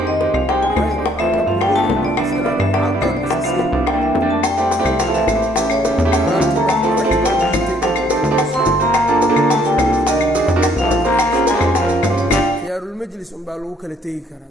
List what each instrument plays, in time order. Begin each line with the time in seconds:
Already playing: analog synth bass F2, grand piano G#3 C4 D#4 G4
0.06 trombone D#3, vibraphone D#5, high bongo
0.20 grand piano G#3 C4 D#4 G4, high bongo
0.33 analog synth bass C2, trombone F3, vibraphone F5, claves
0.47 trombone G3, grand piano G#3 C4 D#4 G4, vibraphone G5, high bongo
0.62 trombone G#3, vibraphone G#5, high bongo
0.70 grand piano G#3 C4 D#4 G#4
0.76 analog synth bass D2, high bongo, low bongo, claves
0.90 trombone D3, vibraphone D5, high bongo
0.98 grand piano G#3 C4 D#4 G4
1.06 high bongo
1.19 trombone E3, grand piano A3 C4 E4 F4, vibraphone E5, high bongo, claves
1.34 high bongo
1.46 analog synth bass G1, trombone F3, grand piano A3 C4 E4 F4, vibraphone F5
1.60 trombone G3, vibraphone G5, high bongo, claves
1.68 grand piano A3 B3 D4 F4
1.74 trombone A3, vibraphone A5, high bongo
1.89 analog synth bass C2, high bongo, low bongo
1.96 grand piano A3 B3 D4 F4
2.03 trombone D3, vibraphone D5, high bongo
2.17 grand piano G3 B3 D4 E4, high bongo, claves
2.31 trombone D3, vibraphone D5, high bongo
2.45 grand piano G3 B3 D4 E4, high bongo
2.60 analog synth bass G2, trombone E3, vibraphone E5, claves
2.73 trombone D3, grand piano G3 B3 D4 G4, vibraphone D5, high bongo
2.88 high bongo
2.94 grand piano G3 B3 D4 E4
3.01 analog synth bass C2, trombone C3, vibraphone C5, high bongo, low bongo, claves
3.17 trombone D3, vibraphone D5, high bongo
3.23 grand piano G3 B3 D4 G4
3.31 trombone E3, vibraphone E5, high bongo
3.44 trombone F3, grand piano G3 B3 D4 E4, vibraphone F5, high bongo, claves
3.59 high bongo
3.73 analog synth bass C2, grand piano G3 B3 D4 E4
3.87 trombone G3, vibraphone G5, high bongo, claves
3.94 grand piano G3 A#3 D4 E4
4.02 trombone E3, vibraphone E5, high bongo
4.15 analog synth bass F2, high bongo, low bongo
4.22 grand piano G3 A#3 D4 G4
4.29 trombone A3, vibraphone A5, high bongo
4.43 trombone G3, vibraphone G5, high bongo, claves, maracas
4.57 grand piano A3 C4 E4 G4, high bongo, maracas
4.71 high bongo, maracas
4.79 grand piano A3 C4 E4 G4
4.85 analog synth bass C2, claves, maracas
4.99 trombone F3, vibraphone F5, high bongo, maracas
5.08 grand piano A3 C4 E4 A4
5.14 trombone E3, vibraphone E5, high bongo, maracas
5.27 analog synth bass A1, high bongo, low bongo, claves, maracas
5.35 grand piano A3 C4 E4 G4
5.42 high bongo, maracas
5.55 trombone E3, grand piano A3 C#4 E4 G4, vibraphone E5, high bongo, maracas
5.70 trombone C#3, vibraphone C#5, high bongo, claves, maracas
5.85 grand piano A3 C#4 E4 G4, high bongo, maracas
5.98 analog synth bass E2, maracas
6.05 grand piano A3 C#4 E4 G4
6.12 high bongo, claves, maracas
6.26 analog synth bass E2, trombone F3, vibraphone F5, high bongo, maracas
6.34 grand piano A3 C#4 E4 G4
6.40 analog synth bass D2, high bongo, low bongo, maracas
6.55 grand piano A3 C#4 E4 A4, trombone A#3, vibraphone A#5, high bongo, maracas
6.69 trombone A3, vibraphone A5, high bongo, claves, maracas
6.83 grand piano C4 E4 F4 A4, high bongo, maracas
6.97 high bongo, maracas
7.04 grand piano C4 E4 F4 A4
7.11 analog synth bass A1, claves, maracas
7.25 trombone G3, vibraphone G5, high bongo, maracas
7.32 grand piano C4 E4 F4 A4
7.39 trombone F3, vibraphone F5, high bongo, maracas
7.53 analog synth bass A1, high bongo, low bongo, claves, maracas
7.61 grand piano C4 E4 F4 C5
7.68 high bongo, maracas
7.81 trombone F3, grand piano C4 D#4 G4 A4, vibraphone F5, high bongo, maracas
7.96 trombone C3, vibraphone C5, high bongo, claves, maracas
8.10 grand piano C4 D#4 G4 A4, high bongo, maracas
8.23 analog synth bass D2, maracas
8.31 grand piano C4 D#4 G4 A4
8.38 high bongo, claves, maracas
8.52 trombone C4, vibraphone C6, high bongo, maracas
8.59 grand piano C4 E4 F#4 A4
8.65 analog synth bass G1, high bongo, low bongo, maracas
8.80 trombone A#3, grand piano C4 E4 F#4 C5, vibraphone A#5, high bongo, maracas
8.94 high bongo, claves, maracas
9.08 grand piano A#3 D4 F4 A4, high bongo, maracas
9.22 high bongo, maracas
9.29 grand piano A#3 D4 F4 A4
9.36 analog synth bass D2, claves, maracas
9.50 trombone A3, vibraphone A5, high bongo, maracas
9.57 grand piano A#3 D4 F4 A4
9.65 trombone G3, vibraphone G5, high bongo, maracas
9.78 analog synth bass C2, high bongo, low bongo, claves, maracas
9.86 grand piano A#3 D4 F4 A4
9.93 high bongo, maracas
10.07 trombone D#3, grand piano D4 D#4 F#4 A#4, vibraphone D#5, high bongo, maracas
10.21 high bongo, claves, maracas
10.35 grand piano D4 D#4 F#4 G#4, high bongo, maracas
10.48 analog synth bass F2, maracas
10.56 grand piano D4 D#4 F#4 A#4
10.62 high bongo, claves, maracas
10.76 analog synth bass C2, trombone F3, vibraphone F5, high bongo, maracas
10.83 grand piano C4 D#4 G4 A4
10.90 analog synth bass A#1, high bongo, low bongo, maracas
11.04 trombone A#3, grand piano C4 D#4 G4 C5, vibraphone A#5, high bongo, maracas
11.19 high bongo, claves, maracas
11.32 grand piano C4 C#4 F4 G#4, high bongo, maracas
11.47 trombone G#3, vibraphone G#5, high bongo, maracas
11.54 grand piano C4 C#4 F4 G4
11.61 analog synth bass F2, claves, maracas
11.75 trombone F3, vibraphone F5, high bongo, maracas
11.82 grand piano C4 C#4 F4 A#4
11.89 high bongo, maracas
12.03 analog synth bass G2, high bongo, low bongo, claves, maracas
12.10 grand piano C4 C#4 F4 G4
12.18 trombone C#3, vibraphone C#5, high bongo, maracas
12.30 analog synth bass G1, trombone G3, grand piano D4 F4 G4, vibraphone D5 F5 G5, low bongo, claves, maracas